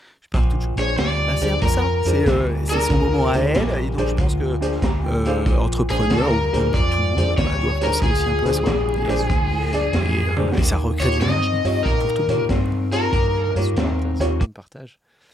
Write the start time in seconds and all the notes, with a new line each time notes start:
0.34 A#1 A#2 F3, kick, closed hi-hat
0.76 A#1 A#2 F3 D4 G#4 C5 C#5, closed hi-hat
0.98 D2 A#2 G3 D5, snare, closed hi-hat
1.41 D2 A#2 G3 D4 G#4 C5, closed hi-hat
1.61 F2 A#2 F3 A#4, kick, closed hi-hat
2.05 F2 A#2 F3 D4 G#4 C5, closed hi-hat
2.26 D2 A#2 G3, kick, snare, closed hi-hat
2.69 A#2 G3 D4 G#4 A#4, closed hi-hat
2.90 D2 A#2 F3, kick, closed hi-hat
3.34 D2 A#2 F3 D4 G#4 C5, closed hi-hat
3.55 A#1 A#2 G3, snare, closed hi-hat
3.98 A#1 A#2 G3 D4 G#4 C5, closed hi-hat
4.18 D2 A#2 F3, kick, closed hi-hat
4.61 A#2 F3 D4 G#4 C5, closed hi-hat
4.82 D2 A#2 G3 A#5, kick, snare, closed hi-hat
5.04 G5
5.25 A#2 G3 D4 G#4 C5 F5, closed hi-hat
5.46 A#1 A#2 F3, kick, closed hi-hat
5.89 A#1 A#2 F3 D4 G#4 C5, closed hi-hat
6.10 D2 A#2 G3 A#4, snare, closed hi-hat
6.53 D2 A#2 G3 D4 G#4 C5, closed hi-hat
6.74 F2 A#2 F3 D5, kick, closed hi-hat
7.17 F2 A#2 F3 D4 G#4 C5, closed hi-hat
7.37 D2 A#2 G3 C#5, kick, snare, closed hi-hat
7.81 A#2 G3 D4 G#4 A#4 C5, closed hi-hat
8.01 D2 A#2 F3 G#4, kick, closed hi-hat
8.44 D2 A#2 F3 D4 G#4 C5, closed hi-hat
8.65 A#1 A#2 G3, snare, closed hi-hat
9.08 A#1 A#2 G3 D4 G#4 C5, closed hi-hat
9.29 D2 A#2 F3, kick, closed hi-hat
9.72 A#2 F3 D4 G#4 D5, closed hi-hat
9.93 F2 A#2 G3, snare, closed hi-hat
10.37 A#2 G3 D4 G#4 C5, high tom
10.52 snare
10.57 D#2 D#3 A#3, kick, closed hi-hat
11.00 D#2 D#3 A#3 F4 G4 C#5, closed hi-hat
11.20 G2 D#3 C4 D#5, snare, closed hi-hat
11.64 G2 D#3 C4 F4 G4 C#5, closed hi-hat
11.83 A#2 D#3 A#4, kick, closed hi-hat
11.87 A#3, snare
12.28 A#2 D#3 A#3 F4 G4 C#5, closed hi-hat
12.49 G2 D#3 C4, kick, snare, closed hi-hat
12.91 D#3 C4 F4 G4 A#4 C#5, closed hi-hat
13.12 G2 D#3 A#3, kick, closed hi-hat
13.55 G2 D#3 A#3 F4 G4 C#5, closed hi-hat
13.76 D#2 D#3 C4, snare, closed hi-hat
14.19 D#2 D#3 C4 F4 G4 C#5, closed hi-hat
14.40 G2 D#3 A#3, kick, closed hi-hat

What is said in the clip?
Je pars toute. Ben, c'est un peu ça. C'est euh, son moment à elle. Et donc, je pense que euh, entrepreneurs, ou même de tout le monde, bah, doivent penser aussi un peu à soi. Mmh, et, pas s'oublier. Et, et, ça recrée de l'énergie pour tout le monde. Ouais, super intéressant comme partage.